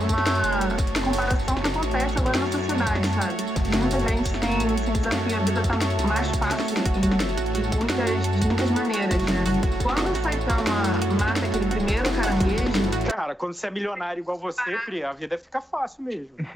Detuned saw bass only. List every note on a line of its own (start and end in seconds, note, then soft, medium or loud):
0.00 0.43 F#2 loud
0.44 0.77 F#1 loud
0.79 1.29 F#1 loud
1.31 1.81 F#1 loud
1.83 2.33 A1 loud
2.35 3.20 F#2 loud
4.08 4.59 F#1 loud
4.60 5.11 A1 loud
5.12 5.97 F#2 loud
5.99 6.51 C#2 loud
6.86 7.36 F#1 loud
7.38 7.88 A1 medium
7.90 8.75 F#2 loud
9.63 10.14 F#1 loud
10.15 10.66 A1 loud
10.67 11.52 F#2 loud
11.54 11.87 F#1 loud
11.88 12.39 F#1 loud
12.40 12.91 F#1 loud
12.92 13.11 A1 loud